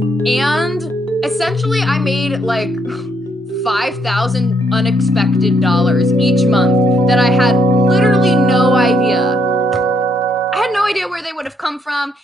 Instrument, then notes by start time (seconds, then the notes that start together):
marimba
Already playing: B2 G#4
0.02 D4
0.20 G#4
0.36 F#4
0.55 G#4
0.70 F#4
0.90 G#4
1.08 A4
1.28 G#4
1.47 B2
1.65 C#4
1.85 F#3
2.04 F#4
2.23 C#4
2.43 F#4
2.63 E4
2.85 F#4
3.06 E4
3.26 F#4
3.49 G4
3.71 F#4
3.92 B2
4.02 B2
4.12 B2
4.23 B2 F#3
4.32 B2 F#3
4.43 B2 F#3
4.52 B2 F#3
4.59 B2 F#3 B3
4.68 F#3 B3
4.73 B2 F#3
4.77 B3
4.83 B2 F#3 B3
4.92 B2 F#3 B3
4.97 F#3 C#4
5.01 B2 B3 C#4
5.08 F#3 B3
5.12 B2 F#3 C#4
5.16 B3 C#4
5.23 B2 F#3 B3
5.29 B2 B3 C#4
5.34 F#3 C#4 F#4
5.40 B2 F#3 B3 C#4 F#4
5.48 B2 F#3 B3 C#4 F#4
5.55 F#3 B3 C#4 F#4
5.60 B2 B3
5.65 F#3 C#4 F#4
5.69 B2 F#3 B3 F#4 B4
5.74 C#4
5.78 B2 F#3 B3 C#4 F#4 B4
5.86 B2 F#3 B3 C#4 F#4 B4
5.94 F#3 B3 C#4 F#4 B4
5.98 B2 B4
6.03 F#3 B3 C#4 F#4
6.08 B2 F#3 B3 F#4 B4
6.12 C#4 B4 C#5
6.17 B2 F#3 B3 F#4
6.21 C#4 F#4 B4 C#5
6.25 B2 F#3 B3 C#4 B4 C#5
6.33 F#3 B3 C#4 F#4 B4 C#5
6.38 B2 B3 F#4
6.43 F#3 C#4 B4 C#5
6.48 B2 B3 C#4 F#4 B4 C#5
6.53 F#3 B3 F#4 F#5
6.57 B2 C#4 B4 C#5
6.62 F#3 B3 C#4 F#4 C#5 F#5
6.66 B4 F#5
6.70 B2 F#3 B3 C#4 F#4 B4 C#5
6.75 F#3 B3 F#4 F#5
6.79 B2 C#4 B4 C#5 F#5
6.85 F#3 B3 C#4 F#4 B4 C#5 F#5
6.89 B2 F#4 B4
6.94 F#3 B3 C#4 C#5 F#5
6.98 B2 B3 F#4 B4 C#5 F#5 B5
7.03 F#3 C#4 F#4 B5
7.08 B2 F#3 B3 C#4 B4 C#5 F#5 B5
7.13 B3 F#4 B4 C#5 F#5
7.18 B2 F#3 C#4 F#4 B4 B5
7.22 B3 C#4 C#5 F#5 B5
7.27 B2 F#3 F#4 B4 F#5 B5
7.31 B3 C#4 C#5 F#5
7.36 B2 F#3 C#4 F#4 B4 C#5 B5
7.40 B3 F#4 B4 F#5 B5 C#6
7.46 B2 F#3 B3 C#4 C#5 F#5 B5 C#6
7.51 B3 C#4 F#4 B4 C#5 F#5 C#6
7.55 B2 F#3 F#4 B4 B5
7.60 F#3 B3 C#4 C#5 F#5 B5 C#6
7.65 B2 C#4 F#4 B4 C#5 F#5 B5 C#6
7.70 F#3 B3 F#4 F#5 C#6
7.74 B2 B3 C#4 B4 C#5 B5
7.78 F#3 F#4 B4 F#5 B5 C#6
7.84 F#3 B3 C#4 F#4 B4 C#5 F#5 B5 C#6
7.88 B2 C#5 F#6
7.92 F#3 B3 C#4 F#4 B4 F#5 B5 C#6 F#6
7.98 B2 B3 C#4 F#4 B4 C#5 F#5 B5 C#6 F#6
8.04 B2 F#3 C#4 F#4 C#5 F#5 B5 C#6 F#6
8.08 F#3 B3 B4
8.12 B3 C#4 F#4 B4 C#5 F#5 B5 C#6 F#6
8.17 B2 F#3 F#5 B5 C#6 F#6
8.22 B3 C#4 F#4 B4 C#5 C#6 F#6
8.26 F#3 C#5 F#5 B5
8.31 B3 C#4 F#4 B4 F#5 B5 C#6 F#6
8.36 F#3 B3 F#4 B4 C#5 F#5 C#6 F#6
8.40 C#4 B5 C#6
8.44 F#3 B3 F#4 B4 C#5 F#5 B5 F#6
8.49 F#3 C#4 B4 C#5 C#6 F#6
8.53 B3 C#4 F#4 F#5 B5 C#6
8.59 F#4 B4 C#5 F#5 B5 C#6 F#6
8.63 B3 C#4 F#4 B4 C#5 F#5 B5 F#6
8.67 B3 C#6 F#6
8.71 C#4 F#4 B4 C#5 F#5 B5 C#6
8.77 B3 C#4 F#4 B4 F#5 B5 C#6 F#6
8.81 B3 C#5 B5 F#6
8.86 C#4 F#4 B4 C#5 F#5 C#6
8.91 F#5 B5 C#6 F#6
8.95 C#4 F#4 B4 C#5 B5 F#6
8.99 C#4 B4 F#5 C#6
9.03 F#4 C#5 F#5 B5 C#6 F#6
9.09 C#4 F#4 B4 C#5 F#5 B5 C#6 F#6
9.16 C#4 F#4 B4 C#5 F#5 B5 C#6 F#6
9.22 F#4 B4 C#5 F#5 B5 C#6 F#6
9.28 F#4 B4 C#5 F#5 B5 C#6 F#6
9.35 F#4 B4 F#5 B5 C#6 F#6
9.40 C#5 B5 C#6 F#6
9.45 F#4 B4 C#5 F#5 B5
9.50 F#4 B4 F#5 C#6 F#6
9.55 C#5 F#5 B5 C#6 F#6
9.60 F#4 B4 C#5 B5 C#6 F#6
9.64 B4 F#5 B5
9.70 C#5 F#5 B5 C#6 F#6
9.74 B4 F#5 C#6 F#6
9.78 B4 C#5 B5 F#6
9.83 C#5 F#5 B5 C#6
9.89 B4 C#5 F#5 B5 C#6 F#6
9.95 B4 F#5 B5 C#6 F#6
10.00 C#5 F#5 C#6 F#6
10.04 C#5 B5 F#6
10.09 F#5 B5 C#6
10.15 C#5 F#5 B5 C#6 F#6
10.21 C#5 F#5 B5 C#6 F#6
10.28 C#5 F#5 B5 C#6 F#6
10.34 C#5 F#5 B5 C#6 F#6
10.41 F#5 B5 C#6 F#6
10.48 F#5 B5 C#6 F#6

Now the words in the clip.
And essentially, I made like 5,000 unexpected dollars each month that I had literally no idea I had no idea where they would have come from.